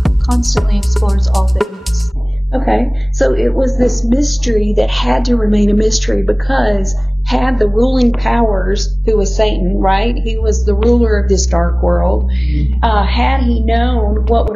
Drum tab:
HH |--x---x---x---x-|--x---x---x---x-|--x---x---x---x-|--x---x---x---x-|
SH |x-xxx-xxx-xxx-xx|----------------|----------------|----------------|
SD |----r--r----r---|----------------|----------------|----------------|
BD |o---o-----------|----------------|----------------|----------------|

HH |--x---x---x---x-|--x---x---x---x-|--x---x---x---x-|
SH |----------------|----------------|----------------|
SD |----------------|----------------|----------------|
BD |----------------|----------------|----------------|